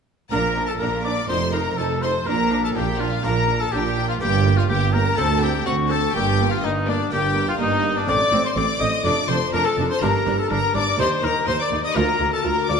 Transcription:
0.31 double bass section A#1, cello section A#2, harpsichord A#2 A#3 D4 F4, viola section D4, oboe A#4, violin section A#4 A#5
0.56 viola section D4
0.68 violin section A4 A5, oboe A4
0.80 double bass section A#1, cello section A#2, harpsichord A#2, viola section D4, oboe A#4, violin section A#4 A#5
1.05 viola section D4, oboe D5, violin section D5 D6
1.29 double bass section F1, cello section F2, harpsichord F2 A3 D#4 F4, viola section D#4, oboe C5, violin section C5 C6
1.53 viola section D#4, oboe A#4, violin section A#4 A#5
1.77 double bass section F1, harpsichord F2, cello section F2, viola section D#4, oboe A4, violin section A4 A5
2.03 viola section D#4, oboe C5, violin section C5 C6
2.26 double bass section A#1, harpsichord A#2, cello section A#2, viola section D4, oboe A#4, violin section A#4 A#5
2.51 viola section D4
2.64 oboe A4, violin section A4 A5
2.74 double bass section A#1, harpsichord A#2, cello section A#2, viola section D4, oboe G4, violin section G4 G5
3.00 viola section D4, violin section F4 F5, oboe F4
3.24 double bass section A#1, harpsichord A#2 A#3 D4 F4, cello section A#2, viola section D4, violin section A#4 A#5, oboe A#4
3.48 viola section D4
3.61 oboe A4, violin section A4 A5
3.72 double bass section A#1, harpsichord A#2, cello section A#2, viola section D4, oboe G4, violin section G4 G5
3.98 viola section D4
4.08 oboe F4, violin section F4 F5
4.20 double bass section G1, harpsichord G2 A#3 D4 G4, cello section G2, viola section A#3, violin section G4 G5, oboe G4
4.45 viola section A#3
4.56 violin section F4 F5, oboe F4
4.69 double bass section G1, cello section G2, harpsichord G2, viola section A#3, oboe G4, violin section G4 G5
4.93 viola section A#3, violin section A#4 A#5, oboe A#4
5.17 harpsichord D2 C4 D4 F#4, cello section D2, double bass section D2, viola section C4, violin section A4 A5, oboe A4
5.41 viola section C4, violin section G4 G5, oboe G4
5.65 double bass section D2, cello section D2, harpsichord D2, viola section C4, violin section F#4 F#5, oboe F#4
5.89 viola section C4, violin section A4 A5, oboe A4
6.13 double bass section G1, harpsichord G2, cello section G2, viola section A#3, violin section G4 G5, oboe G4
6.39 viola section A#3
6.50 violin section F4 F5, oboe F4
6.62 double bass section G1, harpsichord G2, cello section G2, viola section A#3, violin section D#4 D#5, oboe D#4
6.86 viola section A#3, violin section D4 D5, oboe D4
7.11 double bass section G1, harpsichord G2 A#3 D4 G4, cello section G2, viola section A#3, violin section G4 G5, oboe G4
7.35 viola section A#3
7.47 violin section F4 F5, oboe F4
7.58 double bass section G1, harpsichord G2, cello section G2, viola section A#3, violin section D#4 D#5, oboe D#4
7.83 viola section A#3
7.96 violin section D4 D5, oboe D4
8.07 double bass section A1, harpsichord A2 A3 D#4 C5, cello section A2, viola section C4, oboe D5, violin section D5 D6
8.32 double bass section A1, harpsichord A2, cello section A2, viola section C4
8.45 violin section C5 C6, oboe C5
8.56 double bass section A1, harpsichord A2, cello section A2, viola section C4, violin section D5 D6, oboe D5
8.79 double bass section A1, harpsichord A2, cello section A2, viola section C4, oboe D#5, violin section D#5 D#6
9.04 double bass section F1, harpsichord F2 A3 D4 A4, cello section F2, viola section D4, oboe D5, violin section D5 D6
9.28 double bass section F1, cello section F2, harpsichord F2, viola section D4, oboe C5, violin section C5 C6
9.52 double bass section F1, cello section F2, harpsichord F2, viola section D4, oboe A#4, violin section A#4 A#5
9.65 oboe A4, violin section A4 A5
9.76 double bass section F1, cello section F2, harpsichord F2, viola section D4
9.90 oboe C5, violin section C5 C6
10.01 double bass section G1, cello section G2, harpsichord G2 A#3 D4 G4, viola section D4, oboe A#4, violin section A#4 A#5
10.26 double bass section G1, cello section G2, harpsichord G2, viola section D4
10.39 oboe A4, violin section A4 A5
10.50 double bass section G1, cello section G2, harpsichord G2, viola section D4, oboe A#4, violin section A#4 A#5
10.74 double bass section G1, cello section G2, harpsichord G2, viola section D4, oboe D5, violin section D5 D6
10.98 cello section D#2, harpsichord D#2 D#4 G4, double bass section D#2, viola section D#4, oboe C5, violin section C5 C6
11.22 cello section D#2, harpsichord D#2, double bass section D#2, viola section D#4, violin section A#4 A#5, oboe A#4
11.47 cello section D#2, double bass section D#2, harpsichord D#2, viola section D#4, violin section C5 C6, oboe C5
11.59 violin section D5 D6, oboe D5
11.71 cello section D#2, harpsichord D#2, double bass section D#2, viola section D#4
11.83 violin section D#5 D#6, oboe D#5
11.95 cello section D2, double bass section D2, harpsichord D2 A#3 F4, viola section F4, violin section A#4 A#5, oboe A#4
12.20 double bass section D2, cello section D2, harpsichord D2, viola section F4
12.33 violin section A4 A5, oboe A4
12.44 double bass section D2, cello section D2, harpsichord D2, viola section F4, oboe A#4, violin section A#4 A#5
12.68 harpsichord D2, cello section D2, double bass section D2, viola section F4, oboe D5, violin section D5 D6

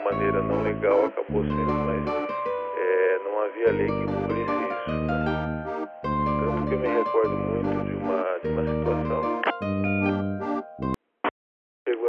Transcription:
Already playing: harp B4 D5 E5 F#5
0.11 tuba A1, harp C#5
0.49 accordion C#4 E4 A4
0.88 accordion C#4 E4 A4
1.29 tuba D2
1.50 harp C5
1.65 accordion D4 F#4 A4, harp D5
2.05 accordion D4 F#4 A4, harp D5
2.29 harp C5
2.45 harp B4
3.67 tuba G1, harp A#4
3.88 harp D5
4.06 accordion A#3 D4 G4, harp D5
4.29 harp C5
4.46 accordion A#3 D4 G4, harp D5
4.70 harp F5
4.87 tuba D#2, harp D#5
5.08 harp F5
5.21 harp A5
5.25 accordion A#3 D#4 G4, harp G5
5.64 accordion A#3 D#4 G4
6.04 tuba D2, harp C5
6.26 harp D5
6.45 accordion A3 D4 F4
6.66 harp D5
6.83 accordion A3 D4 F4, harp C5
7.06 harp D5
7.24 tuba G1, harp D5
7.61 accordion A#3 D4 G4, harp D5
8.01 accordion A#3 D4 G4
8.44 tuba D#2, harp A#4
8.67 harp D5
8.82 accordion A#3 D#4 F4, harp D5
9.05 harp C5
9.21 accordion A#3 D#4 F4, harp D5
9.45 harp F5
9.61 tuba G2, harp D#5
9.85 harp F5
10.00 accordion A#3 D4 G4
10.06 harp G5
10.39 accordion A#3 D4 G4
10.80 tuba C2, harp C5

